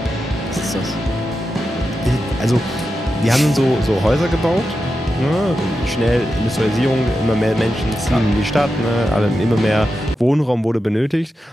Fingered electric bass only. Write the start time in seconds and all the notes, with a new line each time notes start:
0.06 A1
0.31 A1
0.56 A1
0.81 A1
1.06 A2
1.32 A1
1.58 E2
1.81 A1
2.07 G2
2.32 A1
2.57 E1
2.82 G2
3.07 G2
3.32 D2
3.56 A1
4.07 E1
4.32 E1
4.57 E1
4.83 E1
5.07 E2
5.32 E1
5.57 B1
5.83 E1
6.08 D2
6.33 E1
6.59 B1
6.84 D2
7.07 D2
7.35 A1
7.59 E1
8.08 G1
8.32 G1
8.60 G1
8.84 G1
9.08 G2
9.34 G1
9.59 D2
9.83 G1
10.08 F2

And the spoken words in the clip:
Was ist das? Äh, Also, die haben so, so Häuser gebaut Mhm. ne, schnell Industrialisierung, immer mehr Menschen ziehen Klar. in die Stadt, ne, alle, immer mehr Wohnraum wurde benötigt.